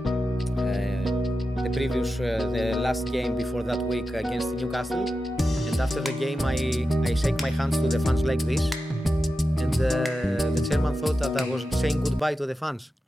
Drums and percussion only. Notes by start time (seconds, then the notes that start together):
0.07 shaker
0.40 shaker
0.58 shaker
0.73 shaker
1.06 shaker
1.25 shaker
1.40 shaker
1.58 shaker
1.73 shaker
1.91 shaker
2.07 shaker
2.40 shaker
2.58 shaker
2.73 shaker
3.06 shaker
3.24 shaker
3.40 shaker
3.73 shaker
3.91 shaker
4.07 shaker
4.25 shaker
4.40 shaker
4.58 shaker
4.73 shaker
4.91 shaker
5.07 shaker
5.25 shaker
5.39 kick, closed hi-hat, crash, shaker
5.57 mid tom
5.73 kick, shaker
5.91 closed hi-hat, shaker
6.06 finger snap, closed hi-hat, shaker
6.39 kick, mid tom, shaker
6.57 closed hi-hat, shaker
6.72 closed hi-hat, shaker
6.91 shaker
7.06 kick, shaker
7.24 closed hi-hat, mid tom, shaker
7.39 finger snap, closed hi-hat, shaker
7.73 shaker
7.91 closed hi-hat, shaker
8.06 kick, closed hi-hat, mid tom, shaker
8.40 shaker
8.57 kick, closed hi-hat, shaker
8.72 finger snap, closed hi-hat, shaker
8.90 mid tom
9.06 kick, shaker
9.24 closed hi-hat, shaker
9.39 closed hi-hat, shaker
9.58 shaker
9.72 kick, mid tom, shaker
9.90 closed hi-hat, shaker
10.06 finger snap, closed hi-hat, shaker
10.40 shaker
10.57 closed hi-hat, mid tom, shaker
10.72 kick, closed hi-hat, shaker
11.06 kick, shaker
11.23 closed hi-hat, shaker
11.39 finger snap, closed hi-hat, mid tom, shaker
11.72 kick, shaker
11.90 closed hi-hat, shaker
12.06 closed hi-hat, shaker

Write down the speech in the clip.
uh, the previous uh, the last game before that week against Newcastle, and after the game I I shake my hands to the fans like this, and uh, the chairman thought that I was saying goodbye to the fans.